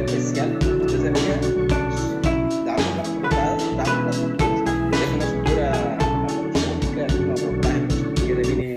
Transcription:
0.00 0.29 D3 medium
0.00 0.29 F#3 medium
0.00 0.30 A3 medium
0.00 0.30 D4 medium
0.00 1.39 C#5 medium
0.07 0.51 B2 medium
0.07 0.30 D4 medium
0.07 closed hi-hat medium
0.32 0.95 D3 medium
0.32 0.95 F#3 medium
0.32 0.95 A3 medium
0.32 0.96 E4 medium
0.32 0.57 E4 medium
0.32 closed hi-hat medium
0.61 0.88 A1 medium
0.61 0.84 F#4 medium
0.61 kick loud
0.61 closed hi-hat medium
0.88 1.21 B1 medium
0.88 1.11 D4 medium
0.88 closed hi-hat medium
0.99 1.50 D3 medium
0.99 1.50 F#3 medium
0.99 1.50 A3 medium
0.99 1.51 C#4 loud
1.15 1.38 A4 medium
1.15 snare loud
1.15 closed hi-hat medium
1.29 1.51 B1 medium
1.42 1.65 F#4 medium
1.42 closed hi-hat medium
1.54 1.78 B1 medium
1.54 2.04 D3 medium
1.54 2.05 F#3 medium
1.54 2.05 A3 medium
1.54 2.05 C#5 medium
1.69 1.92 C#4 medium
1.69 2.25 D4 medium
1.69 kick medium
1.69 closed hi-hat medium
1.84 2.05 B1 medium
1.97 2.19 E4 medium
1.97 closed hi-hat medium
2.08 2.22 D3 medium
2.08 2.22 F#3 medium
2.08 2.23 A3 medium
2.08 2.23 B3 medium
2.24 2.45 B1 medium
2.24 2.67 C#4 medium
2.24 2.80 E4 medium
2.24 kick loud
2.24 closed hi-hat medium
2.51 closed hi-hat soft
2.76 2.99 F#2 medium
2.76 3.26 E3 medium
2.76 3.27 G#3 medium
2.76 3.27 B3 medium
2.76 3.27 C#4 medium
2.76 3.00 G#4 medium
2.76 3.24 G#4 medium
2.76 snare medium
2.76 closed hi-hat medium
3.04 3.27 E4 medium
3.04 closed hi-hat medium
3.24 3.31 B4 medium
3.29 3.53 G#1 medium
3.29 3.80 E3 medium
3.29 3.80 B3 medium
3.29 3.54 D4 medium
3.29 3.80 E4 medium
3.29 3.87 A4 medium
3.29 kick medium
3.29 snare soft
3.29 closed hi-hat medium
3.59 3.81 E4 medium
3.59 snare soft
3.59 closed hi-hat medium
3.72 3.83 B1 medium
3.84 4.30 B2 medium
3.84 4.34 E3 medium
3.84 4.34 G#3 medium
3.84 4.34 B3 medium
3.84 4.07 C#4 medium
3.84 4.34 E4 medium
3.84 4.37 B4 loud
3.84 closed hi-hat medium
4.12 4.34 C#4 medium
4.12 closed hi-hat medium
4.38 4.50 B1 medium
4.38 5.00 E3 medium
4.38 5.01 G#3 medium
4.38 5.01 B3 medium
4.38 4.61 E4 medium
4.38 5.01 E4 medium
4.38 4.66 A4 medium
4.38 kick loud
4.38 closed hi-hat medium
4.66 4.99 B1 medium
4.66 5.10 E4 medium
4.66 4.92 G#4 medium
4.66 closed hi-hat medium
4.93 5.45 B4 medium
4.93 snare medium
4.93 closed hi-hat medium
5.06 5.29 B1 medium
5.06 5.56 E3 medium
5.06 5.56 G#3 medium
5.06 5.56 B3 medium
5.06 5.56 C#4 medium
5.20 5.42 G#4 medium
5.20 closed hi-hat soft
5.34 5.56 B1 medium
5.46 5.69 E4 medium
5.46 5.53 G#4 medium
5.46 kick medium
5.46 closed hi-hat medium
5.59 5.82 B1 medium
5.59 6.00 E3 medium
5.59 6.01 G#3 medium
5.59 6.01 B3 medium
5.59 6.01 E4 medium
5.73 5.96 C#4 medium
5.73 5.81 G#4 medium
5.73 closed hi-hat medium
6.00 6.23 B1 medium
6.00 6.23 C#4 medium
6.00 8.62 A4 medium
6.00 kick medium
6.00 closed hi-hat medium
6.14 6.76 D3 medium
6.14 6.76 F#3 medium
6.14 6.76 A3 medium
6.14 6.77 C#4 medium
6.28 6.50 E4 medium
6.28 closed hi-hat medium
6.55 6.77 E2 medium
6.55 6.77 D4 medium
6.55 snare loud
6.55 closed hi-hat medium
6.81 7.31 D3 medium
6.81 7.32 F#3 medium
6.81 7.32 A3 medium
6.81 7.05 B3 medium
6.81 7.32 C#4 medium
6.81 kick medium
6.81 closed hi-hat medium
7.09 7.31 F#2 medium
7.09 7.53 F#4 medium
7.09 kick medium
7.09 closed hi-hat medium
7.36 7.85 D3 medium
7.36 7.86 F#3 medium
7.36 7.86 A3 medium
7.36 7.86 C#4 medium
7.36 closed hi-hat medium
7.50 7.61 B1 medium
7.63 8.07 B2 medium
7.63 7.86 D4 medium
7.63 kick loud
7.63 closed hi-hat medium
7.89 8.51 D3 medium
7.89 8.52 F#3 medium
7.89 8.52 A3 medium
7.89 8.52 C#4 medium
7.89 8.12 E4 medium
7.89 kick medium
7.89 closed hi-hat medium
8.16 8.45 A1 medium
8.16 8.39 F#4 medium
8.16 kick loud
8.16 closed hi-hat medium
8.44 8.62 B1 medium
8.44 8.62 D4 medium
8.44 closed hi-hat medium
8.56 8.62 D3 medium
8.56 8.62 F#3 medium
8.56 8.62 A3 medium
8.56 8.62 C#4 medium

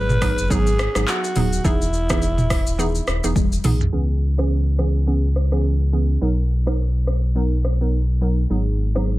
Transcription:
0.00 0.34 G#1 loud
0.00 0.19 F#3 medium
0.00 0.19 B3 medium
0.00 0.19 D#4 medium
0.00 0.19 G#4 medium
0.00 0.53 B4 loud
0.10 mid tom loud
0.10 shaker soft
0.21 0.48 F#3 medium
0.21 0.48 B3 medium
0.21 0.48 D#4 medium
0.21 0.49 G#4 medium
0.21 kick loud
0.21 cross-stick loud
0.21 open hi-hat medium
0.21 shaker medium
0.38 0.48 F#1 medium
0.38 shaker medium
0.50 0.88 G#1 medium
0.50 0.71 F#3 loud
0.50 0.71 B3 medium
0.50 0.71 D#4 medium
0.50 0.71 G#4 loud
0.50 0.96 G#4 loud
0.50 kick medium
0.50 shaker medium
0.67 shaker medium
0.79 cross-stick loud
0.79 shaker soft
0.95 1.05 G#1 medium
0.95 1.33 F#3 medium
0.95 1.33 B3 medium
0.95 1.33 D#4 medium
0.95 1.33 G#4 medium
0.95 1.07 G#4 medium
0.95 cross-stick loud
0.95 shaker loud
1.08 1.61 F#4 loud
1.08 clap loud
1.08 shaker medium
1.24 shaker medium
1.36 1.60 D#1 loud
1.36 1.63 F#3 medium
1.36 1.63 B3 medium
1.36 1.63 D#4 medium
1.36 1.63 G#4 medium
1.36 mid tom loud
1.36 open hi-hat medium
1.36 shaker soft
1.53 shaker medium
1.64 2.63 E1 loud
1.64 1.85 E3 loud
1.64 1.85 B3 medium
1.64 1.85 D#4 medium
1.64 3.33 E4 loud
1.64 1.85 G#4 loud
1.64 kick loud
1.64 shaker medium
1.81 shaker medium
1.93 shaker soft
2.10 2.27 E3 medium
2.10 2.27 B3 medium
2.10 2.27 D#4 medium
2.10 2.27 G#4 medium
2.10 kick loud
2.10 cross-stick loud
2.10 shaker medium
2.22 shaker medium
2.38 mid tom loud
2.38 shaker soft
2.50 kick loud
2.50 cross-stick loud
2.50 open hi-hat medium
2.50 shaker medium
2.67 3.01 D#1 medium
2.67 shaker medium
2.78 2.99 E3 loud
2.78 2.99 B3 medium
2.78 2.99 D#4 medium
2.78 2.99 G#4 loud
2.78 shaker medium
2.95 shaker medium
3.07 3.21 D#1 medium
3.07 cross-stick loud
3.07 shaker soft
3.24 3.34 E1 medium
3.24 3.41 E3 medium
3.24 3.41 B3 medium
3.24 3.41 D#4 medium
3.24 3.41 G#4 medium
3.24 shaker loud
3.36 3.60 E1 medium
3.36 kick loud
3.36 high tom medium
3.36 shaker medium
3.52 shaker medium
3.64 3.88 B1 loud
3.64 3.85 E3 medium
3.64 3.85 B3 medium
3.64 3.85 D#4 medium
3.64 3.85 G#4 medium
3.64 mid tom loud
3.64 open hi-hat medium
3.64 shaker soft
3.81 floor tom loud
3.81 shaker medium
3.92 6.18 C#2 medium
3.92 4.34 E3 medium
3.92 4.34 B3 medium
3.92 4.34 C#4 medium
3.92 4.34 G#4 loud
4.38 4.76 E3 medium
4.38 4.76 B3 medium
4.38 4.76 C#4 medium
4.38 4.76 G#4 medium
4.38 cross-stick loud
4.78 5.05 E3 medium
4.78 5.05 B3 medium
4.78 5.05 C#4 medium
4.78 5.06 G#4 medium
4.78 cross-stick medium
5.07 5.28 E3 medium
5.07 5.28 B3 medium
5.07 5.28 C#4 medium
5.07 5.28 G#4 loud
5.36 cross-stick medium
5.52 5.90 E3 medium
5.52 5.90 B3 medium
5.52 5.90 C#4 medium
5.52 5.90 G#4 medium
5.52 cross-stick medium
5.93 6.20 E3 medium
5.93 6.20 B3 medium
5.93 6.20 C#4 medium
5.93 6.20 G#4 medium
6.21 8.46 B1 medium
6.21 6.42 F#3 medium
6.21 6.42 B3 medium
6.21 6.42 D#4 medium
6.21 6.42 A#4 loud
6.66 6.84 F#3 medium
6.66 6.84 B3 medium
6.66 6.84 D#4 medium
6.66 6.84 A#4 medium
6.66 cross-stick loud
7.07 cross-stick loud
7.35 7.56 F#3 medium
7.35 7.56 B3 medium
7.35 7.56 D#4 medium
7.35 7.56 A#4 loud
7.65 cross-stick medium
7.81 7.98 F#3 medium
7.81 7.98 B3 medium
7.81 7.99 D#4 medium
7.81 7.99 A#4 medium
8.21 8.42 F#3 medium
8.21 8.42 B3 medium
8.21 8.42 D#4 medium
8.21 8.42 A#4 medium
8.50 9.19 G#1 medium
8.50 8.91 F#3 medium
8.50 8.91 B3 medium
8.50 8.92 D#4 medium
8.50 8.92 G#4 loud
8.95 9.19 F#3 medium
8.95 9.19 B3 medium
8.95 9.19 D#4 medium
8.95 9.19 G#4 medium
8.95 cross-stick loud

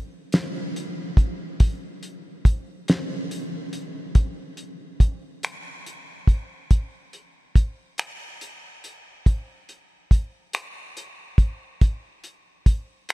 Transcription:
0.32 snare medium
0.32 closed hi-hat medium
0.76 closed hi-hat medium
1.17 kick medium
1.17 closed hi-hat soft
1.60 kick loud
1.60 closed hi-hat medium
2.03 closed hi-hat soft
2.45 kick medium
2.45 closed hi-hat medium
2.88 snare loud
2.88 closed hi-hat medium
3.31 closed hi-hat medium
3.73 closed hi-hat medium
4.15 kick loud
4.15 closed hi-hat medium
4.57 closed hi-hat soft
5.00 kick medium
5.00 closed hi-hat medium
5.43 finger snap medium
5.43 closed hi-hat medium
5.86 closed hi-hat medium
6.27 kick medium
6.27 closed hi-hat soft
6.71 kick medium
6.71 closed hi-hat medium
7.13 closed hi-hat soft
7.56 kick medium
7.56 closed hi-hat medium
7.98 finger snap medium
7.98 closed hi-hat medium
8.41 closed hi-hat soft
8.84 closed hi-hat soft
9.26 kick loud
9.26 closed hi-hat medium
9.69 closed hi-hat soft
10.11 kick medium
10.11 closed hi-hat medium
10.53 finger snap medium
10.53 closed hi-hat medium
10.97 closed hi-hat medium
11.38 kick medium
11.38 closed hi-hat soft
11.81 kick medium
11.81 closed hi-hat medium
12.24 closed hi-hat soft
12.66 kick medium
12.66 closed hi-hat medium
13.09 finger snap loud
13.09 closed hi-hat medium

